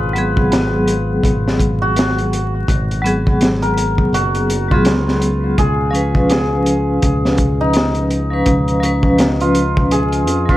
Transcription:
Already playing: fingered electric bass G#1, hammered dulcimer F4 G#4 B4
0.13 vibraphone F#3 B3, closed hi-hat
0.18 vibraphone G#4
0.37 kick
0.52 hammered dulcimer B4, snare, closed hi-hat
0.88 closed hi-hat
1.23 fingered electric bass G#1, kick, closed hi-hat
1.48 snare
1.60 kick, closed hi-hat
1.82 hammered dulcimer F#4
1.96 snare, closed hi-hat
2.18 closed hi-hat
2.33 closed hi-hat
2.68 fingered electric bass G#1, kick, closed hi-hat
2.91 closed hi-hat
3.02 vibraphone F#3 B3, closed hi-hat
3.07 vibraphone G#4
3.27 kick
3.41 snare, closed hi-hat
3.62 hammered dulcimer A#4, closed hi-hat
3.78 closed hi-hat
3.98 kick
4.13 fingered electric bass F#1, hammered dulcimer F#4, closed hi-hat
4.35 closed hi-hat
4.50 closed hi-hat
4.68 vibraphone F#3 B3, hammered dulcimer F4, kick
4.74 vibraphone G#4
4.85 fingered electric bass C#2, snare, closed hi-hat
5.08 snare
5.22 closed hi-hat
5.58 fingered electric bass C#2, hammered dulcimer G#4, kick, closed hi-hat
5.91 vibraphone F3 C#4, closed hi-hat
5.96 vibraphone B4
6.15 kick
6.29 hammered dulcimer G#4, snare, closed hi-hat
6.66 closed hi-hat
7.02 fingered electric bass C#2, kick, closed hi-hat
7.25 snare
7.38 kick, closed hi-hat
7.61 hammered dulcimer D#4
7.73 snare, closed hi-hat
7.95 closed hi-hat
8.10 closed hi-hat
8.30 vibraphone F3 C#4 B4
8.46 fingered electric bass C#2, kick, closed hi-hat
8.68 closed hi-hat
8.80 vibraphone F3 C#4, closed hi-hat
8.85 vibraphone B4
9.03 kick
9.18 snare, closed hi-hat
9.41 hammered dulcimer F4, closed hi-hat
9.55 closed hi-hat
9.77 kick
9.91 hammered dulcimer G#4, closed hi-hat
10.12 closed hi-hat
10.27 fingered electric bass F2, closed hi-hat
10.46 vibraphone F3 C#4, hammered dulcimer F4, kick
10.51 vibraphone B4

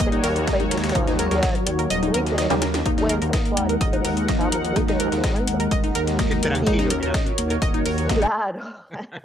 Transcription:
Already playing: analog synth lead A#3, analog synth pad F#4 A#4 C#5
0.00 detuned saw bass D#1, closed hi-hat
0.12 synth pluck D#4, closed hi-hat
0.24 detuned saw bass D#2, synth pluck A#4, closed hi-hat, open hi-hat
0.36 closed hi-hat
0.47 synth stab C#3 F#3 A#3, analog synth lead G#3, synth pluck D#5, kick, snare, closed hi-hat
0.60 detuned saw bass D#2, synth pluck D#4, closed hi-hat
0.71 synth pluck A#4, snare, closed hi-hat
0.77 snare, closed hi-hat
0.84 snare, closed hi-hat
0.89 snare, closed hi-hat
0.95 detuned saw bass D#2, synth stab C#3 F#3 A#3, analog synth lead F#3, synth pluck D#4, kick, closed hi-hat
1.07 synth pluck D#4, snare, closed hi-hat
1.19 synth pluck A#4, closed hi-hat
1.31 detuned saw bass D#2, synth pluck A#4, snare, closed hi-hat
1.43 synth pluck D#5, kick, snare, closed hi-hat
1.55 closed hi-hat
1.67 detuned saw bass D#2, closed hi-hat
1.79 synth pluck A#4, closed hi-hat
1.90 detuned saw bass D#1, synth pluck D#5, closed hi-hat
2.03 synth pluck D#4, closed hi-hat
2.14 detuned saw bass D#2, synth stab C#3 F#3 A#3, synth pluck A#4, closed hi-hat
2.26 snare, closed hi-hat
2.38 synth pluck D#5, snare, closed hi-hat
2.50 detuned saw bass D#2, synth stab C#3 F#3 A#3, synth pluck D#4, snare, closed hi-hat
2.62 synth pluck A#4, snare, closed hi-hat
2.74 snare, closed hi-hat
2.86 detuned saw bass D#2, synth stab D#3 F#3 A#3, analog synth lead A#3, synth pluck D#4, analog synth pad D#4 A#4 F#5, kick, closed hi-hat
2.98 synth pluck D#4, snare, closed hi-hat
3.09 synth pluck A#4, closed hi-hat
3.22 detuned saw bass D#2, synth pluck A#4, closed hi-hat
3.33 synth pluck D#5, kick, snare, closed hi-hat
3.46 closed hi-hat
3.57 detuned saw bass D#2, analog synth lead G#3, closed hi-hat
3.69 synth pluck A#4, closed hi-hat
3.81 detuned saw bass D#1, synth pluck D#5, kick, closed hi-hat
3.93 synth pluck D#4, closed hi-hat
4.05 detuned saw bass D#2, synth pluck A#4, closed hi-hat, open hi-hat
4.17 closed hi-hat
4.28 synth stab D#3 A#3, analog synth lead F3, synth pluck D#5, kick, snare, closed hi-hat
4.41 detuned saw bass D#2, synth pluck D#4, closed hi-hat
4.52 synth pluck A#4, closed hi-hat
4.65 closed hi-hat
4.76 detuned saw bass D#2, synth stab D#3 F#3 A#3, analog synth lead G#3, synth pluck D#4, kick, closed hi-hat
4.88 synth pluck D#4, snare, closed hi-hat
5.00 synth pluck A#4, closed hi-hat
5.12 detuned saw bass D#2, synth pluck A#4, snare, closed hi-hat
5.24 synth pluck D#5, kick, snare, closed hi-hat
5.36 closed hi-hat
5.47 detuned saw bass D#2, closed hi-hat
5.60 synth pluck A#4, closed hi-hat
5.71 detuned saw bass D#1, synth pluck D#5, kick, closed hi-hat
5.84 synth pluck D#4, closed hi-hat
5.95 detuned saw bass D#2, synth pluck A#4, closed hi-hat
6.07 snare, closed hi-hat
6.19 synth stab D#3 F#3 A#3, synth pluck D#5, kick, snare, closed hi-hat
6.31 detuned saw bass D#2, synth pluck D#4, snare, closed hi-hat
6.43 synth pluck A#4, snare, closed hi-hat
6.55 closed hi-hat
6.67 detuned saw bass D#2, synth stab C#3 F#3 A#3, analog synth lead C#4, synth pluck D#4, analog synth pad F#4 C#5, kick, closed hi-hat
6.79 synth pluck D#4, snare, closed hi-hat
6.90 synth pluck A#4, closed hi-hat
7.03 detuned saw bass D#2, synth pluck A#4, closed hi-hat
7.14 synth pluck D#5, kick, snare, closed hi-hat
7.26 closed hi-hat
7.38 detuned saw bass D#2, analog synth lead A#3, closed hi-hat
7.50 synth pluck A#4, closed hi-hat
7.62 detuned saw bass D#1, synth pluck D#5, kick, closed hi-hat
7.74 synth pluck D#4, closed hi-hat
7.86 detuned saw bass D#2, synth pluck A#4, closed hi-hat, open hi-hat
7.98 closed hi-hat
8.09 synth stab C#3 F#3 A#3, analog synth lead A#3, synth pluck D#5, kick, snare, closed hi-hat
8.22 detuned saw bass D#2, synth pluck D#4, closed hi-hat

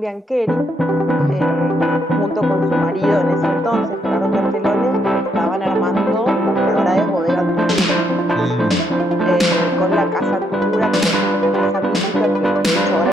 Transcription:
0.47 tine electric piano E3 C4 D4 B4, synth arpeggio sound B3
0.60 synth arpeggio sound D4
0.69 synth arpeggio sound E4
0.79 tine electric piano E3 C4 D4 B4, synth arpeggio sound C4
0.89 synth arpeggio sound G4
1.00 synth arpeggio sound G4
1.08 tine electric piano E3 C4 D4 B4, synth arpeggio sound B3
1.21 synth arpeggio sound B4
1.29 synth arpeggio sound G4
1.40 tine electric piano E3 C4 D4 B4, synth arpeggio sound D4
1.50 synth arpeggio sound E4
1.61 synth arpeggio sound C4
1.70 synth arpeggio sound G4
1.80 tine electric piano E3 C4 D4 B4, synth arpeggio sound E4
1.90 synth arpeggio sound B4
2.02 synth arpeggio sound B4
2.10 tine electric piano E3 C4 D4 B4, synth arpeggio sound B3
2.22 synth arpeggio sound D4
2.31 synth arpeggio sound E4
2.41 tine electric piano E3 C4 D4 B4, synth arpeggio sound C4
2.51 synth arpeggio sound G4
2.62 synth arpeggio sound G4
2.70 tine electric piano E3 C4 D4 B4, synth arpeggio sound B3
2.83 synth arpeggio sound B4
2.92 synth arpeggio sound G4
3.02 tine electric piano E3 C4 D4 B4, synth arpeggio sound D4
3.12 synth arpeggio sound E4
3.23 synth arpeggio sound C4
3.32 synth arpeggio sound G4
3.42 tine electric piano E3 C4 D4 B4, synth arpeggio sound E4
3.52 synth arpeggio sound B4
3.64 synth arpeggio sound B4
3.72 tine electric piano G3 C4 E4 A4, synth arpeggio sound A3
3.84 synth arpeggio sound E4
3.93 synth arpeggio sound G4
4.03 tine electric piano G3 C4 E4 A4, synth arpeggio sound C4
4.13 synth arpeggio sound A4
4.25 synth arpeggio sound A4
4.33 tine electric piano G3 C4 E4 A4, synth arpeggio sound A3
4.45 synth arpeggio sound C5
4.54 synth arpeggio sound A4
4.64 tine electric piano G3 C4 E4 A4, synth arpeggio sound E4
4.74 synth arpeggio sound G4
4.85 synth arpeggio sound C4
4.94 synth arpeggio sound A4
5.05 tine electric piano G3 C4 E4 A4, synth arpeggio sound G4
5.15 synth arpeggio sound C5
5.26 synth arpeggio sound C5
5.34 tine electric piano G3 C4 E4 A4, synth arpeggio sound A3
5.46 synth arpeggio sound E4
5.55 synth arpeggio sound G4
5.65 tine electric piano G3 C4 E4 A4, synth arpeggio sound C4
5.75 synth arpeggio sound A4
5.87 synth arpeggio sound A4
5.95 tine electric piano G3 C4 E4 A4, synth arpeggio sound A3
6.07 synth arpeggio sound C5
6.16 synth arpeggio sound A4
6.26 tine electric piano G3 C4 E4 A4, synth arpeggio sound E4
6.36 synth arpeggio sound C4
6.47 synth arpeggio sound G4
6.56 tine electric piano G3 C4 E4 B4, synth arpeggio sound C4
6.68 synth arpeggio sound A4
6.76 tine electric piano G3 C4 E4 A4, synth arpeggio sound A3
6.88 synth arpeggio sound E4
6.96 tine electric piano F3 D4 E4 C5, synth arpeggio sound A3
7.08 synth arpeggio sound D4
7.17 synth arpeggio sound E4
7.28 tine electric piano F3 D4 E4 C5, synth arpeggio sound C4
7.38 synth arpeggio sound F4
7.49 synth arpeggio sound F4
7.57 tine electric piano F3 D4 E4 C5, synth arpeggio sound A3
7.69 synth arpeggio sound A4, snare
7.78 synth arpeggio sound F4, snare
7.88 tine electric piano F3 D4 E4 C5, synth arpeggio sound D4
7.98 synth arpeggio sound E4
8.10 synth arpeggio sound C4
8.19 synth arpeggio sound F4
8.29 tine electric piano F3 D4 E4 C5, synth arpeggio sound E4
8.39 synth arpeggio sound A4
8.50 synth arpeggio sound A4
8.58 tine electric piano F3 D4 E4 C5, synth arpeggio sound A3
8.71 synth arpeggio sound D4, snare
8.80 synth arpeggio sound E4
8.90 tine electric piano F3 D4 E4 C5, synth arpeggio sound C4
9.00 synth arpeggio sound F4
9.11 synth arpeggio sound F4
9.19 tine electric piano F3 D4 E4 C5, synth arpeggio sound A3
9.31 synth arpeggio sound A4
9.40 synth arpeggio sound F4, snare
9.51 tine electric piano F3 D4 E4 C5, synth arpeggio sound D4
9.61 synth arpeggio sound E4
9.72 synth arpeggio sound C4
9.81 synth arpeggio sound F4
9.91 tine electric piano F3 D4 E4 C5, synth arpeggio sound E4
10.01 synth arpeggio sound A4
10.12 synth arpeggio sound A4
10.20 tine electric piano G3 D4 F4 B4, synth arpeggio sound B3
10.33 synth arpeggio sound F4
10.42 synth arpeggio sound G4
10.52 tine electric piano G3 D4 F4 B4, synth arpeggio sound D4
10.62 synth arpeggio sound B4
10.73 synth arpeggio sound B4
10.81 tine electric piano G3 D4 F4 B4, synth arpeggio sound B3
10.93 synth arpeggio sound D5, snare
11.02 synth arpeggio sound B4, snare
11.13 tine electric piano G3 D4 F4 B4, synth arpeggio sound F4
11.23 synth arpeggio sound G4
11.34 synth arpeggio sound D4
11.43 synth arpeggio sound B4
11.53 tine electric piano G3 D4 F4 B4, synth arpeggio sound G4
11.63 synth arpeggio sound D5
11.74 synth arpeggio sound D5
11.82 tine electric piano G3 D4 F4 B4, synth arpeggio sound B3
11.95 synth arpeggio sound F4, snare
12.04 synth arpeggio sound G4
12.14 tine electric piano G3 D4 F4 B4, synth arpeggio sound D4
12.24 synth arpeggio sound B4
12.35 synth arpeggio sound B4
12.43 tine electric piano G3 D4 F4 B4, synth arpeggio sound B3
12.56 synth arpeggio sound D5
12.65 synth arpeggio sound B4, snare, swell
12.75 tine electric piano G3 D4 F4 B4, synth arpeggio sound F4
12.85 synth arpeggio sound D4
12.96 synth arpeggio sound D4
13.04 tine electric piano G3 D4 F4 D5, synth arpeggio sound B3

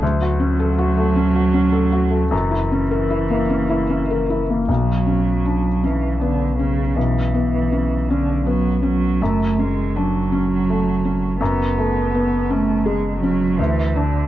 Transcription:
0.02 sub bass D2, felt piano D2, cello F#3
0.22 felt piano F#4
0.40 felt piano C#4
0.60 felt piano A4
0.78 felt piano F#4
0.97 felt piano A3
1.16 felt piano C#4
1.35 felt piano F#4
1.54 felt piano C#4
1.72 felt piano A4
1.92 felt piano F#4
2.11 felt piano A3
2.31 sub bass F#1, felt piano F#2, cello E3
2.51 felt piano E4
2.72 felt piano C#4
2.91 felt piano A#4
3.10 felt piano E4
3.30 felt piano A#3
3.50 felt piano C#4
3.69 felt piano E4
3.90 felt piano C#4
4.11 felt piano A#4
4.30 felt piano E4
4.50 felt piano A#3
4.68 felt piano B1, sub bass B1, cello F#3
5.07 felt piano C#4
5.45 felt piano D4
5.83 cello E3, felt piano C#4
6.21 cello D3, felt piano B3
6.58 cello C#3, felt piano C#4
6.97 felt piano B1, cello E3
7.35 felt piano B3
7.72 felt piano C#4
8.09 cello D3, felt piano C#4
8.46 cello F#3, felt piano B3
8.83 cello F#3, felt piano C#4
9.20 sub bass F#1, felt piano F#2, cello A3
9.59 cello G#3, felt piano C#4
9.96 cello F#3, felt piano D4
10.32 felt piano C#4
10.70 felt piano A3
11.05 felt piano C#4
11.41 felt piano F#2, cello B3
11.78 felt piano A3
12.14 felt piano B3
12.50 cello A3, felt piano C#4
12.86 felt piano G#3, cello G#3
13.20 cello F#3, felt piano C#4
13.58 felt piano D2, sub bass D2, cello E3
13.95 cello D3, felt piano D4

